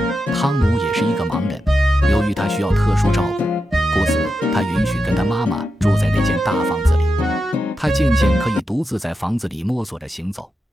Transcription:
0.09 0.25 C5 medium
0.26 0.44 F3 medium
0.26 0.44 G#3 soft
0.26 0.45 A#3 medium
0.26 0.45 C#4 medium
0.26 0.44 C#5 medium
0.45 0.62 G#4 medium
0.61 0.73 F2 medium
0.61 1.27 A#4 medium
0.96 1.14 F3 medium
0.96 1.14 G#3 soft
0.96 1.14 A#3 soft
0.96 1.14 C#4 medium
1.31 1.49 F3 medium
1.31 1.49 G#3 medium
1.31 1.50 A#3 medium
1.31 1.50 C#4 medium
1.67 2.12 C#2 medium
1.67 1.99 D#5 loud
2.02 2.19 F3 medium
2.02 2.19 G#3 medium
2.02 2.20 C#4 medium
2.02 2.20 F4 medium
2.02 2.20 C#5 medium
2.20 2.28 C5 medium
2.36 2.54 F3 medium
2.36 2.54 G#3 medium
2.36 2.54 C#4 medium
2.36 2.55 F4 medium
2.36 2.72 A#4 medium
2.70 3.15 G#1 medium
2.70 3.06 G#4 medium
3.04 3.22 F3 medium
3.04 3.23 G#3 medium
3.04 3.23 C#4 medium
3.04 3.37 F4 medium
3.04 3.23 F4 medium
3.39 3.57 F3 medium
3.39 3.57 G#3 medium
3.39 3.57 C#4 medium
3.39 3.57 F4 medium
3.72 4.17 D#2 medium
3.72 4.08 D#5 loud
4.06 4.25 G3 medium
4.06 4.25 A#3 medium
4.06 4.25 C#4 medium
4.06 4.26 D#4 medium
4.06 4.25 C#5 loud
4.24 4.40 C5 medium
4.39 4.59 G3 medium
4.39 4.60 A#3 medium
4.39 4.60 C#4 medium
4.39 4.60 D#4 medium
4.39 4.76 A#4 medium
4.75 5.21 A#1 medium
4.75 4.83 C#5 medium
4.83 4.90 C5 medium
4.89 5.11 C#5 medium
5.09 5.29 G3 medium
5.09 5.29 A#3 soft
5.09 5.29 C#4 soft
5.09 5.29 D#4 medium
5.09 5.43 A#4 medium
5.46 5.64 G3 medium
5.46 5.64 A#3 soft
5.46 5.65 C#4 soft
5.46 5.65 D#4 medium
5.81 6.26 G#1 medium
5.81 6.19 D#5 medium
6.16 6.34 F#3 medium
6.16 6.34 G#3 medium
6.16 6.34 C4 medium
6.16 6.35 D#4 medium
6.16 6.35 C#5 medium
6.36 6.52 C5 medium
6.51 6.69 F#3 medium
6.51 6.69 G#3 soft
6.51 6.69 C4 medium
6.51 6.69 D#4 medium
6.51 6.87 A#4 medium
6.85 7.29 D#2 medium
6.85 7.21 G#4 medium
7.18 7.36 F#3 medium
7.18 7.36 G#3 medium
7.18 7.37 C4 medium
7.18 7.37 D#4 medium
7.18 7.52 F#4 medium
7.52 7.70 F#3 medium
7.52 7.71 G#3 soft
7.52 7.71 C4 medium
7.52 7.71 D#4 medium
7.86 8.32 C#2 medium
7.86 7.96 C#5 loud
7.98 8.09 C#5 medium
8.10 8.22 C#5 loud
8.21 8.39 F3 medium
8.21 8.39 G#3 medium
8.21 8.39 A#3 medium
8.21 8.40 C#4 medium
8.21 8.57 C5 loud
8.56 8.60 F3 medium
8.56 8.60 G#3 medium
8.56 8.60 A#3 medium
8.56 8.60 A#4 medium

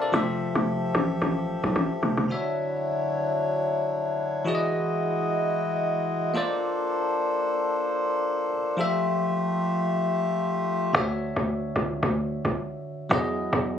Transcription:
0.00 0.11 C3 medium
0.00 0.11 A#3 medium
0.00 0.11 D4 medium
0.00 2.26 A4 medium
0.00 0.14 A4 medium
0.00 0.16 C5 medium
0.00 0.27 D5 medium
0.00 0.15 E5 medium
0.00 0.15 F5 medium
0.00 0.15 A5 medium
0.12 0.52 F1 loud
0.12 2.25 F3 medium
0.12 2.28 F3 medium
0.12 2.25 F4 medium
0.12 2.28 G4 medium
0.12 2.26 G4 medium
0.12 2.26 A4 medium
0.12 2.28 E5 medium
0.12 2.27 E5 medium
0.55 0.92 F1 loud
0.95 1.20 A1 loud
1.22 1.60 A1 loud
1.64 1.75 B1 medium
1.76 1.90 A1 loud
2.03 2.17 F1 medium
2.17 2.29 F1 loud
2.28 4.41 D3 medium
2.28 4.44 F#3 medium
2.28 4.42 D4 medium
2.28 4.44 D4 medium
2.28 6.31 E4 medium
2.28 4.42 F#4 medium
2.28 4.44 C#5 medium
2.28 4.43 C#5 medium
2.28 4.43 E5 medium
4.45 6.31 E3 medium
4.45 6.33 G#3 medium
4.45 6.31 E4 medium
4.45 6.33 F#4 medium
4.45 6.32 F#4 medium
4.45 6.32 G#4 medium
4.45 4.54 D5 medium
4.45 6.33 D#5 medium
4.55 6.36 D#5 medium
6.34 8.47 A#3 medium
6.34 8.76 A#3 medium
6.34 8.76 D4 medium
6.34 8.47 F4 medium
6.34 8.76 A4 medium
6.34 8.48 A4 medium
6.34 8.76 C5 medium
6.34 8.48 C5 medium
6.34 8.49 D5 medium
8.77 10.90 F3 medium
8.77 10.93 A3 medium
8.77 10.90 F4 medium
8.77 10.93 F4 medium
8.77 10.93 G4 medium
8.77 10.91 G4 medium
8.77 10.91 A4 medium
8.77 10.93 E5 medium
8.77 10.92 E5 medium
10.93 11.33 D2 loud
10.93 13.06 D3 medium
10.93 13.07 D4 medium
10.93 13.07 F#4 medium
10.93 13.08 C#5 medium
10.93 13.08 E5 medium
11.36 11.73 D2 loud
11.76 12.01 C#2 medium
12.03 12.42 D2 loud
12.45 12.56 C#2 medium
13.09 13.50 E2 loud
13.09 13.78 F#3 medium
13.09 13.78 E4 medium
13.09 13.78 F#4 medium
13.09 13.78 G#4 medium
13.09 13.78 D#5 medium
13.53 13.78 E2 loud

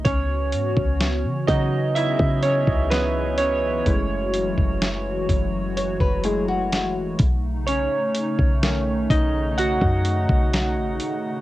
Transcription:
0.05 0.55 C#2 loud
0.05 7.16 E3 medium
0.05 3.82 B3 medium
0.05 3.82 C#4 medium
0.05 1.45 C#4 medium
0.05 1.94 F#4 medium
0.05 1.52 C#5 medium
0.05 kick loud
0.05 closed hi-hat medium
0.52 0.76 G#2 loud
0.52 closed hi-hat medium
0.77 1.26 C#2 loud
0.77 kick medium
1.01 snare loud
1.01 closed hi-hat medium
1.25 1.47 C#3 loud
1.47 2.17 C#3 loud
1.47 3.82 E3 medium
1.47 3.82 F#3 soft
1.47 2.91 B3 medium
1.47 1.93 D#4 medium
1.47 3.83 F#4 medium
1.47 1.92 D#5 medium
1.47 kick medium
1.47 closed hi-hat medium
1.95 2.41 E4 medium
1.95 3.85 G#4 medium
1.95 2.40 E5 loud
1.95 closed hi-hat medium
2.19 2.65 C#3 loud
2.19 kick medium
2.43 2.89 C#4 medium
2.43 2.92 C#5 loud
2.43 closed hi-hat medium
2.67 3.82 C#2 loud
2.67 kick loud
2.90 3.36 B3 medium
2.90 3.40 B4 medium
2.90 snare loud
2.90 closed hi-hat medium
3.38 4.78 C#4 medium
3.38 4.77 C#5 medium
3.38 closed hi-hat medium
3.86 4.55 F#1 loud
3.86 7.17 F#3 medium
3.86 5.25 G#3 medium
3.86 5.25 A3 medium
3.86 5.26 E4 medium
3.86 7.16 F#4 medium
3.86 kick loud
3.86 closed hi-hat medium
4.34 closed hi-hat medium
4.58 5.26 F#1 loud
4.58 kick medium
4.82 snare loud
4.82 closed hi-hat medium
5.29 5.98 F#1 loud
5.29 kick medium
5.29 closed hi-hat medium
5.77 5.99 C#5 medium
5.77 closed hi-hat medium
6.00 7.15 F#1 medium
6.00 6.23 B4 medium
6.00 kick medium
6.24 6.68 G#3 soft
6.24 6.68 A3 soft
6.24 6.68 E4 medium
6.24 6.47 G#4 medium
6.24 closed hi-hat medium
6.48 7.16 F#4 medium
6.72 snare loud
6.72 closed hi-hat medium
7.19 7.88 B1 loud
7.19 11.42 C#3 medium
7.19 11.42 A3 medium
7.19 11.42 D#4 medium
7.19 kick loud
7.19 closed hi-hat medium
7.67 8.63 C#4 medium
7.67 9.14 C#5 medium
7.67 closed hi-hat medium
8.15 closed hi-hat medium
8.39 9.07 B1 loud
8.39 kick medium
8.63 10.01 D#3 medium
8.63 10.02 A3 medium
8.63 10.02 C#4 medium
8.63 snare loud
8.63 closed hi-hat medium
9.10 9.79 B1 loud
9.10 9.26 D#4 medium
9.10 9.24 D#5 medium
9.10 kick medium
9.10 closed hi-hat medium
9.58 11.42 F#4 medium
9.58 11.42 F#5 loud
9.58 closed hi-hat medium
9.81 10.27 F#2 loud
9.81 kick medium
10.05 closed hi-hat medium
10.29 10.79 B1 loud
10.29 kick loud
10.54 snare loud
10.54 closed hi-hat medium
10.77 11.00 A1 medium
11.00 closed hi-hat medium

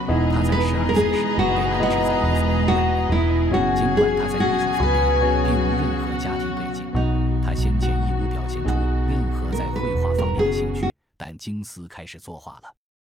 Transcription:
0.00 0.11 F#3 medium
0.00 0.09 B3 medium
0.00 0.10 C#4 medium
0.00 0.11 F#4 medium
0.08 1.12 E1 loud
0.08 3.48 B2 medium
0.08 1.34 E3 medium
0.08 3.48 E3 medium
0.08 1.71 G#3 medium
0.08 3.49 G#3 medium
0.08 1.72 B3 medium
0.08 1.72 D#4 medium
0.08 1.72 E4 loud
0.08 3.48 G#4 medium
0.08 3.48 B4 medium
0.08 3.49 D#5 medium
0.08 3.48 A#5 medium
0.52 0.62 B4 loud
0.89 0.95 A#4 medium
0.96 1.38 G#4 loud
1.37 2.19 F#1 loud
1.37 1.82 F#4 medium
1.80 3.43 G#3 medium
1.80 3.43 B3 medium
1.80 3.44 E4 medium
1.80 2.67 F#4 loud
1.80 3.44 D#5 medium
2.23 3.05 E1 medium
2.68 3.11 F#4 loud
3.09 3.49 E1 medium
3.09 3.50 E4 medium
3.51 4.76 F#1 loud
3.51 6.91 B2 medium
3.51 6.91 C#3 medium
3.51 5.14 F#3 medium
3.51 6.91 F#3 medium
3.51 5.15 B3 medium
3.51 6.91 C#4 medium
3.51 5.15 C#4 medium
3.51 6.91 F#4 medium
3.51 5.15 F#4 medium
3.51 3.93 F#4 loud
3.51 6.05 G#4 medium
3.51 6.05 G#5 loud
3.97 4.36 G#4 medium
4.40 4.82 F#4 loud
4.80 6.90 C#2 medium
4.80 6.49 B4 medium
5.22 6.86 F#3 medium
5.22 6.86 B3 medium
5.22 6.86 C#4 medium
5.22 6.87 F#4 medium
6.09 6.93 F#4 medium
6.09 6.93 F#5 medium
6.93 7.55 B1 medium
6.93 10.90 B2 medium
6.93 8.19 B2 medium
6.93 10.34 D#3 medium
6.93 10.90 F#3 medium
6.93 8.57 B3 medium
6.93 8.57 D#4 medium
6.93 10.34 D#4 medium
6.93 7.82 D#4 medium
6.93 10.34 F#4 medium
6.93 8.58 F#4 medium
7.58 8.62 B1 medium
7.82 8.67 F#4 medium
8.65 9.91 B1 medium
8.65 10.28 B3 medium
8.65 10.29 D#4 medium
8.65 9.55 F#4 medium
8.65 10.29 G#4 medium
9.52 9.72 A#4 medium
9.76 10.14 B4 medium
9.94 10.34 E1 medium
10.18 10.39 A#4 medium
10.36 10.90 F#1 medium
10.36 10.90 C#3 medium
10.36 10.90 B3 medium
10.36 10.90 C#4 medium
10.36 10.90 F#4 medium
10.36 10.82 G#4 medium
10.83 10.90 F#4 medium

